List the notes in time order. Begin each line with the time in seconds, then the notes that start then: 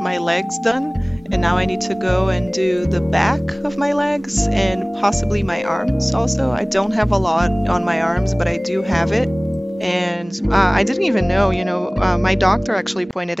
Already playing: F3 A#3 C4 D4 A4 G5
0.94 F1
1.28 G3 A#3
1.32 G1 D4 F4 F5
1.37 A4
2.08 A#1 D5
2.47 C5
2.69 C#5
2.81 D#2 G3 C#4
2.86 D#4 F4
2.90 G#4
2.97 A#4
4.33 G#1 G#3 C4
4.37 D#4 F4 F5
4.42 A#4
5.12 F1 D5
5.51 C5
5.74 D#5
5.84 C2 G3 C4
5.89 A#3 D#4
5.93 A#4
7.02 A#1
7.37 G1 G3 A#3
7.41 D4 F4 F5
7.46 A4
8.16 A#1 D5
8.55 C5
8.77 C#5
8.88 D#2 G3 C#4
8.93 D#4 F4
8.97 A#4
10.38 G#3 C4
10.43 G#1 D#4 F4
10.48 A#4
10.83 C5
11.20 F1 F5
11.59 D#5
11.92 G1 G3 A#3
11.97 D4 F4 D5
12.01 A#4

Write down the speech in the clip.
my legs done, and now I need to go and do the back of my legs and possibly my arms also. I don't have a lot on my arms, but I do have it. And uh, I didn't even know, you know, uh, my doctor actually pointed